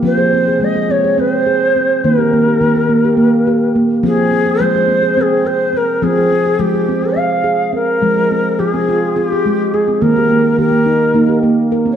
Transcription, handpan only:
<<
  \new Staff \with { instrumentName = "Handpan" } { \time 7/8 \key f \minor \tempo 4 = 105 c'16 aes'16 c'16 aes'16 aes16 aes'16 c'16 aes'16 r8 aes'8 c'8 | bes16 g'16 bes16 g'16 bes16 bes'16 bes16 g'16 r8 g'8 bes8 | c'16 aes'16 c'16 aes'16 aes16 aes'16 c'16 aes'16 r8 aes'8 c'8 | c'16 aes'16 c'16 aes'16 aes16 aes'16 c'16 aes'16 c'8 aes'8 c'8 |
aes16 aes'16 c'8 aes'16 c'16 f'8 c'16 aes'16 aes8 aes'16 c'16 | bes16 g'16 bes8 g'16 bes16 ees'8 bes16 g'16 bes8 bes'16 c'16 | }
  \new Staff \with { instrumentName = "Handpan" } { \clef bass \time 7/8 \key f \minor f4 f4 c'4. | ees4 ees4 bes4. | f4 f4 c'4. | f4 f4 r4. |
f4 f4 f'4. | ees4 ees4 ees'4. | }
>>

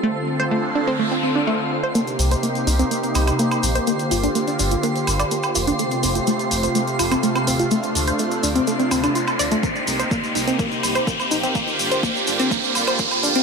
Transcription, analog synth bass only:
\new Staff \with { instrumentName = "Analog synth bass" } { \clef bass \time 4/4 \key c \dorian \tempo 4 = 125 r1 | r8 c,8 r8 c,8 r8 c,8 r8 bes,,8 | r8 g,,8 r8 g,,8 r8 g,,8 r8 f,,8 | r8 f,,8 r8 f,,8 r8 f,,8 r8 ees,,8 |
r8 d,8 r8 d,8 r8 d,8 r8 d,8 | r8 c,8 r8 c,8 r8 c,8 r8 bes,,8 | r8 g,,8 r8 g,,8 r8 g,,8 r8 f,,8 | }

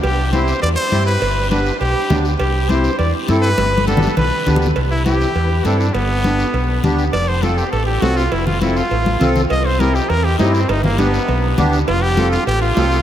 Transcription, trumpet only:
\new Staff \with { instrumentName = "Trumpet" } { \time 4/4 \key c \major \tempo 4 = 202 g'4 c''4 d''8 c''4 b'8~ | b'4 b'4 g'4. r8 | g'4 c''4 d''8 r4 b'8~ | b'4 a'4 b'4. r8 |
r8 e'8 g'2 d'8 d'8 | b2. r4 | d''8 c''8 a'8 g'8 a'8 g'8 fis'8 f'8 | e'8 f'8 e'8 f'2 r8 |
ees''8 c''8 bes'8 g'8 bes'8 g'8 ees'8 c'8 | ees'8 bes8 b2 r4 | f'8 g'4 f'8 g'8 f'4. | }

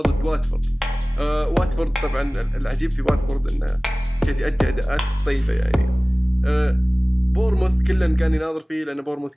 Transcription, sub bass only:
\new Staff \with { instrumentName = "Sub bass" } { \clef bass \time 4/4 \key e \dorian \tempo 4 = 79 e,,4 e,,2 d,,4 | e,,4 e,,4. g,,8 a,,8 b,,8~ | b,,2. r4 | }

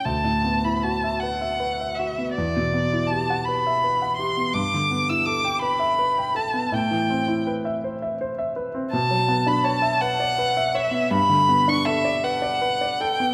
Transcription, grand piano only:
\new Staff \with { instrumentName = "Grand piano" } { \time 6/8 \key d \mixolydian \tempo 4. = 54 d,16 a,16 b16 e'16 fis'16 e''16 b'16 e''16 b'16 e''16 fis'16 b16 | e,16 b,16 b16 e'16 g'16 fis''16 b'16 e''16 b'16 fis''16 g'16 b16 | g,16 d16 b16 e'16 a'16 g''16 b'16 e''16 b'16 g''16 a'16 b16 | a,16 e16 c'16 e'16 b'16 e''16 c''16 e''16 c''16 e''16 b'16 c'16 |
\key g \lydian b,16 fis16 b16 d'16 cis''16 e''16 b'16 d''16 b'16 e''16 cis''16 b16 | g,16 d16 b16 d'16 a'16 d''16 b'16 d''16 b'16 d''16 a'16 b16 | }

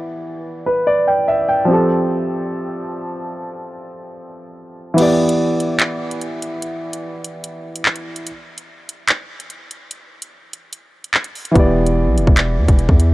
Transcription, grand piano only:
\new Staff \with { instrumentName = "Grand piano" } { \time 4/4 \key e \phrygian \tempo 4 = 146 << { r4. b'8 d''8 g''8 e''8 g''8 | r1 | r1 | r1 |
r1 | r1 | r1 | r1 | } \\ { <e b g' d''>1 | <f c' g' a'>1~ | <f c' g' a'>1 | <e b g' d''>1 |
r1 | r1 | r1 | <e b g' d''>1 | } >> }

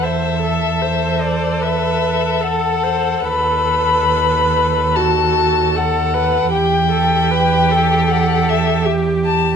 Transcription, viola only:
\new Staff \with { instrumentName = "Viola" } { \time 4/4 \key e \minor \tempo 4 = 76 c''8 a'8 c''4 b'4 a'8 c''8 | b'2 fis'4 a'8 b'8 | g'8 a'8 b'8 a'4. g'4 | }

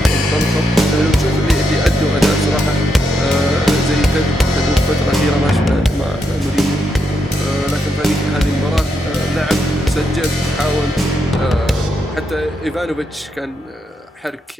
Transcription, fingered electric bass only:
\new Staff \with { instrumentName = "Fingered electric bass" } { \clef bass \time 4/4 \key f \mixolydian \tempo 4 = 82 g,,8 bes,,8 g,,8 g,,8 g,,8 g,,8 g,,8 g,,8 | f,,8 f,,8 f,,8 f,,8 f,,8 f,,8 f,,8 a,,8 | g,,8 g,,8 g,,8 g,,8 g,,8 g,,8 g,,4 | f,,8 f,,8 f,,8 f,,8 f,,8 f,,8 f,,4 |
g,,8 r2. r8 | }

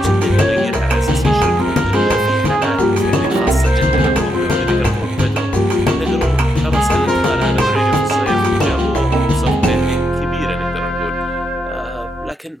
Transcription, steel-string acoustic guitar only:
\new Staff \with { instrumentName = "Steel-string acoustic guitar" } { \time 4/4 \key f \minor \tempo 4 = 175 <des f bes f' g'>8 <f bes f' g'>8 <f bes f' g'>8 <f bes f' g'>8 r4 <e bes c' e'>4 | <c f aes c' f'>8 <f aes c' f'>8 <f aes f'>8 <f aes c' f'>8 r4 <aes c' ees' aes'>4 | <des f bes f' g'>8 <f bes f' g'>8 <f bes f' g'>8 <f bes f' g'>8 r4 <e bes c' e'>4 | <c f aes c' f'>8 <f aes c' f'>8 <f aes c' f'>8 <f aes c' f'>8 r4 <aes c' ees' aes'>4 |
<des f bes f' g'>8 <f bes f' g'>8 <f bes f' g'>8 <f bes f' g'>8 r4 <e bes c' e'>4 | <c f aes c' f'>8 <f aes c' f'>8 <f aes c' f'>8 <f aes c' f'>8 r4 <aes c' ees' aes'>4 | <des f bes f' g'>8 <f bes f' g'>8 <f bes f' g'>8 <f bes f' g'>8 r4 <e bes c' e'>4 | <f, c f aes c' f'>1~ |
<f, c f aes c' f'>1 | }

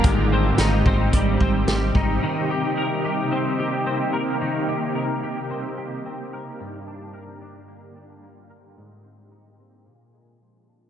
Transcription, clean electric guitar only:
\new Staff \with { instrumentName = "Clean electric guitar" } { \time 4/4 \key ees \major \tempo 4 = 110 aes,8 c'8 ees'8 c'8 g8 c'8 g8 ees'8 | ees8 g'8 bes'8 g'8 c'8 g'8 c'8 bes'8 | ees8 g'8 bes'8 g'8 c'8 g'8 c'8 bes'8 | g,8 d'8 bes'8 d'8 bes8 d'8 bes8 bes'8 |
aes,8 c'8 ees'8 c'8 bes,8 aes8 f8 d'8 | }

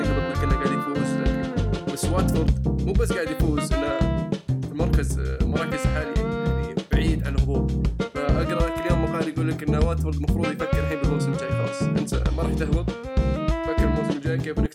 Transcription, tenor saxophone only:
\new Staff \with { instrumentName = "Tenor saxophone" } { \time 4/4 \key c \mixolydian \tempo 4 = 98 c'8 d'4 c'4. r4 | r4 bes16 c'8 ees'16 e'4 r4 | r4 bes16 c'8 bes16 bes4 r4 | r4 bes16 c'8 ees'16 e'4 r4 |
r4 c'16 des'8. bes8 des'4 r8 | r4 bes16 c'8 ees'16 e'4 r4 | }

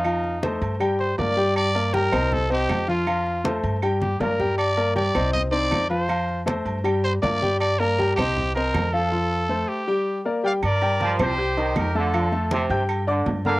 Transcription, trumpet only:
\new Staff \with { instrumentName = "Trumpet" } { \time 4/4 \key g \minor \tempo 4 = 159 ees'4. r4 c''8 d''4 | d''4 bes'4 a'8 g'4 f'8~ | f'4. r4 g'8 bes'4 | d''4 d''4 ees''8 d''4 c''8~ |
c''4 r4. c''8 d''4 | d''8 bes'4 g'4 bes'4 a'8~ | a'4. g'4. r4 | r1 |
r1 | }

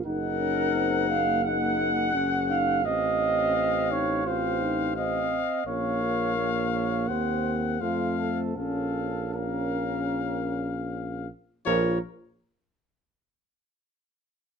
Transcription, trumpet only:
\new Staff \with { instrumentName = "Trumpet" } { \time 4/4 \key bes \minor \tempo 4 = 83 ges''2 ges''2 | f''2 f''4 f''4 | f''2 ges''4 f''4 | f''4 f''2~ f''8 r8 |
des''8 r2. r8 | }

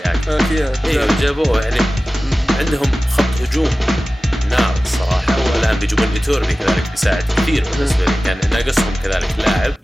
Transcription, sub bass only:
\new Staff \with { instrumentName = "Sub bass" } { \clef bass \time 4/4 \key g \lydian \tempo 4 = 172 g,,4.~ g,,16 g,,2 r16 | g,,4.~ g,,16 g,,2 r16 | b,,4.~ b,,16 b,,2 r16 | b,,4.~ b,,16 b,,4.~ b,,16 d,16 a,,16 |
a,,4.~ a,,16 a,,2 r16 | a,,4.~ a,,16 a,,2 r16 | e,,4.~ e,,16 e,,2 r16 | }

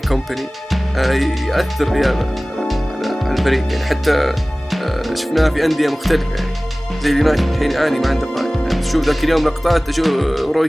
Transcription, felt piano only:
\new Staff \with { instrumentName = "Felt piano" } { \time 4/4 \key bes \minor \tempo 4 = 90 r2 r8. <a des' ees' ges'>4 <a des' ees' ges'>16~ | <a des' ees' ges'>8 <a des' ees' ges'>2. <bes c' des' f'>8~ | <bes c' des' f'>2~ <bes c' des' f'>8. <bes c' des' f'>4 <bes c' des' f'>16~ | <bes c' des' f'>8 <bes c' des' f'>2.~ <bes c' des' f'>8 | }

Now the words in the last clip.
كومباني آه، يأثر غيابه آه، على على الفريق. يعني حتى آه، شفناه في أندية مختلفة يعني. زي اليونايتد الحين يعاني ما عنده قائد. أنا تشوف ذاك اليوم لقطات أشوف روي